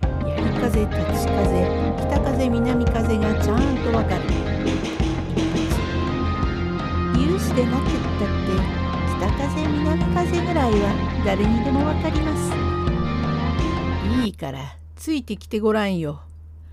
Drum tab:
CC |----------------|----------------|x---------------|----------------|
SD |----------------|----o---o-ooo-oo|------------o---|------------o---|
T2 |--o---------o---|----------------|----------------|----------------|
FT |o--o--ooo--o---o|o-oo--oo--------|o-o---o-o-o--o--|o-o---o-o-o--o--|
BD |o---o---o---o---|o---o---o---o---|o---o---o---o---|o---o---o---o---|

CC |----------------|
SD |------------o---|
T2 |----------------|
FT |o-o---o-o-o--o--|
BD |o---o---o---o---|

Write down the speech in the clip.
槍風立ち風北風南風がちゃんとわかる。一八勇士でなくったって北風南風ぐらいは誰にでもわかります。いいからついてきてごらんよ。